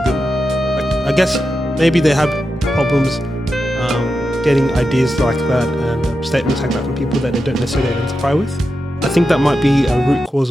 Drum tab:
CC |------------|------------|------------|x-----------|
HH |x-x-x-x-x-x-|x-x-x-x-x-x-|x-x-x-------|--x-x-x-x-x-|
SD |------r-r---|------r-----|------oo-ooo|------r-----|
BD |o---o-------|o---o-----o-|o---o-------|o---o-----o-|